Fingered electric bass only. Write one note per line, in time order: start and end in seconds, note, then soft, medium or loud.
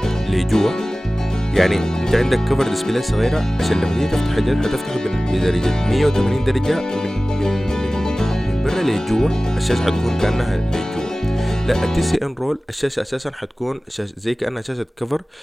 0.03 0.26 A1 medium
0.27 0.51 A1 medium
1.05 1.52 A1 medium
1.56 2.03 E2 medium
2.07 2.30 A1 medium
2.33 2.56 A1 medium
3.08 3.56 A1 medium
3.59 4.07 E2 medium
4.12 4.35 A1 medium
4.37 4.61 A1 medium
5.13 5.60 A1 medium
5.64 5.88 A1 medium
5.89 6.36 G1 medium
6.40 6.64 G1 medium
7.16 7.63 G1 medium
7.68 8.15 D2 medium
8.18 8.42 A1 medium
8.45 8.68 A1 medium
9.19 9.67 A1 medium
9.71 10.18 E2 medium
10.22 10.45 A1 medium
10.47 10.71 A1 medium
11.22 11.70 A1 medium
11.74 12.16 E2 medium